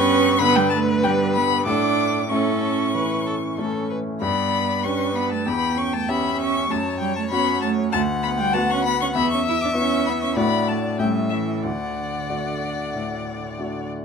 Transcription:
0.00 1.69 G2 medium
0.00 0.36 B3 medium
0.00 0.40 C#4 loud
0.00 0.37 G4 medium
0.00 0.38 B4 medium
0.00 0.40 C#6 loud
0.38 1.41 D3 medium
0.38 1.63 B4 medium
0.38 0.57 B5 loud
0.43 0.58 B3 loud
0.56 0.72 G3 medium
0.56 0.69 G5 loud
0.70 0.78 A5 medium
0.75 1.07 A3 medium
1.03 1.38 G3 medium
1.03 1.62 B3 medium
1.03 1.62 G4 medium
1.03 1.11 G5 medium
1.34 1.67 B3 medium
1.34 1.65 B5 medium
1.65 2.28 A2 medium
1.65 2.30 D4 medium
1.65 2.22 A4 medium
1.65 2.31 D6 medium
2.30 2.90 A3 soft
2.30 3.87 C#4 medium
2.30 2.91 C#4 soft
2.30 2.91 E4 soft
2.30 2.90 A4 medium
2.30 3.89 C#6 medium
2.94 3.97 E3 soft
2.94 3.25 B4 medium
3.26 3.34 A4 medium
3.58 4.17 A3 soft
3.58 4.18 C#4 soft
3.58 4.18 E4 soft
3.58 3.89 A4 medium
3.90 3.98 B4 medium
4.21 4.82 G2 medium
4.21 4.86 B3 medium
4.21 4.86 D5 medium
4.21 4.85 B5 medium
4.83 5.15 C#4 medium
4.83 5.43 D4 soft
4.83 5.43 G4 soft
4.83 5.46 B4 medium
4.83 5.17 C#6 medium
5.15 5.34 B3 medium
5.15 5.31 B5 medium
5.32 5.50 A3 medium
5.32 5.49 A5 medium
5.46 6.07 E2 medium
5.46 5.79 B3 medium
5.46 6.10 G5 medium
5.46 5.79 B5 medium
5.77 5.96 C#4 medium
5.77 5.95 C#6 medium
5.93 6.10 A3 medium
5.93 6.11 A5 medium
6.08 6.39 B3 medium
6.08 6.67 C#4 soft
6.08 6.67 G4 soft
6.08 6.69 E5 medium
6.08 6.40 B5 medium
6.40 6.68 C#4 medium
6.40 6.72 C#6 medium
6.69 7.30 F#2 medium
6.69 6.77 A3 medium
6.69 7.91 C#5 medium
6.69 7.00 A5 medium
7.00 7.16 G3 medium
7.00 7.15 G5 medium
7.16 7.24 A3 medium
7.16 7.22 A5 medium
7.29 7.62 B3 medium
7.29 7.89 C#4 soft
7.29 7.90 F#4 medium
7.29 7.61 B5 medium
7.62 7.93 A3 medium
7.62 7.70 A5 medium
7.92 8.53 D2 medium
7.92 8.03 A3 medium
7.92 9.16 F#5 medium
7.92 8.00 A5 loud
8.23 8.41 B3 medium
8.23 8.29 B5 medium
8.38 8.59 G3 medium
8.38 8.54 G5 medium
8.53 9.11 B3 medium
8.53 9.11 F#4 medium
8.53 8.72 A5 medium
8.58 8.71 A3 medium
8.70 8.86 C#4 medium
8.70 8.84 C#6 medium
8.84 8.92 B3 medium
8.84 8.99 B5 loud
9.01 9.08 C#4 medium
9.01 9.07 C#6 medium
9.14 9.74 E2 medium
9.14 10.37 E5 medium
9.14 9.29 B5 loud
9.18 9.32 B3 medium
9.31 9.39 C#4 medium
9.31 9.45 C#6 medium
9.45 9.54 E4 medium
9.45 9.62 E6 medium
9.61 9.70 D4 medium
9.61 9.75 D6 medium
9.74 10.32 B3 soft
9.74 10.32 E4 soft
9.74 10.05 C#6 medium
9.79 10.11 C#4 medium
10.06 10.25 B3 medium
10.06 10.12 B5 medium
10.22 10.38 C#4 medium
10.22 10.35 C#6 medium
10.36 10.97 A2 medium
10.36 10.95 A3 soft
10.36 10.47 B3 medium
10.36 10.95 D4 soft
10.36 10.96 F#4 soft
10.36 11.01 D5 medium
10.36 10.70 B5 medium
10.68 10.78 A3 soft
10.68 10.98 A5 medium
10.99 11.61 A2 medium
10.99 11.59 A3 soft
10.99 11.59 C#4 soft
10.99 11.60 E4 soft
10.99 11.64 E5 medium
10.99 11.07 G5 medium
11.03 11.34 G3 medium
11.29 11.67 E3 medium
11.29 11.37 E5 medium
11.62 12.27 D2 soft
11.62 13.94 D3 medium
11.62 13.88 D5 medium
11.62 13.93 F#5 medium
12.30 12.91 A3 soft
12.30 12.91 D4 soft
12.30 12.91 F#4 soft
12.94 13.99 A2 soft
13.59 14.04 A3 soft
13.59 14.04 D4 soft
13.59 14.04 F#4 soft

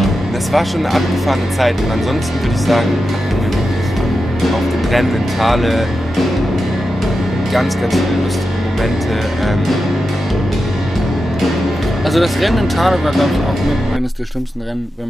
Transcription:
0.04 0.88 B0 medium
0.04 kick loud
0.04 ride medium
0.47 ride medium
0.90 1.75 F#1 medium
0.90 snare loud
0.90 ride loud
1.35 ride medium
1.78 2.40 E1 medium
1.78 kick loud
1.78 ride medium
2.22 ride medium
2.44 3.28 G1 loud
2.44 kick loud
2.65 snare loud
2.65 ride medium
3.09 ride medium
3.31 3.93 F#1 medium
3.31 kick loud
3.52 kick loud
3.52 ride loud
3.97 4.81 E1 loud
3.97 kick loud
3.97 ride medium
4.40 snare loud
4.40 ride loud
4.84 5.46 B0 medium
4.84 kick loud
4.84 ride medium
5.28 ride medium
5.49 6.12 E1 medium
5.49 kick loud
5.70 ride medium
6.14 6.37 B0 medium
6.14 snare loud
6.14 ride medium
6.37 6.99 B0 medium
6.37 kick medium
6.58 ride medium
7.02 7.86 B0 loud
7.02 kick loud
7.02 ride medium
7.46 ride medium
7.90 8.74 F#1 loud
7.90 snare loud
7.90 ride medium
8.34 ride medium
8.77 9.39 E1 medium
8.77 kick loud
8.77 ride medium
9.21 ride medium
9.43 10.26 G1 loud
9.43 kick medium
9.65 snare loud
9.65 ride medium
10.08 ride medium
10.30 10.92 F#1 medium
10.30 kick loud
10.52 kick loud
10.52 ride loud
10.96 11.79 E1 medium
10.96 kick loud
10.96 ride medium
11.39 snare loud
11.39 ride loud
11.82 12.44 B0 medium
11.82 kick loud
11.82 ride medium
12.26 ride medium
12.48 13.09 E1 medium
12.48 kick loud
12.70 ride medium
13.13 13.34 B0 medium
13.13 snare loud
13.13 ride medium
13.35 13.96 B0 loud
13.35 kick loud
13.57 ride medium

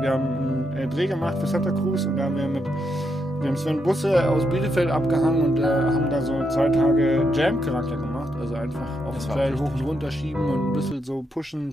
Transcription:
0.00 1.20 G2 soft
0.00 1.25 D3 soft
0.00 0.12 B3 soft
0.00 0.47 D4 soft
0.00 2.06 B4 medium
0.00 2.23 E5 medium
0.13 0.85 B3 soft
0.48 1.92 D4 soft
0.86 1.56 B3 soft
1.21 4.16 G2 medium
1.21 4.16 D5 medium
1.57 2.28 B3 soft
1.93 3.40 D4 soft
2.29 3.02 B3 soft
2.65 4.16 D3 soft
2.65 4.15 B4 medium
3.03 3.76 B3 soft
3.41 4.16 D4 soft
3.77 4.16 B3 soft
4.13 5.62 C2 medium
4.13 7.20 C5 medium
4.50 5.23 C4 soft
4.85 6.39 E4 soft
5.24 6.76 C4 soft
5.63 7.20 C2 soft
5.63 6.93 F#5 medium
6.03 7.21 C3 soft
6.40 7.20 E4 soft
6.40 7.20 E5 medium
6.78 7.20 C4 soft
7.16 8.73 D2 soft
7.16 10.91 D5 medium
7.58 8.33 B3 soft
7.97 9.55 D4 soft
8.34 8.78 B3 soft
8.74 10.37 D2 soft
9.16 9.93 A3 soft
9.56 10.91 D4 soft
9.94 10.37 A3 soft
10.34 10.91 G2 soft
10.34 10.91 B4 medium
10.73 10.91 B3 soft

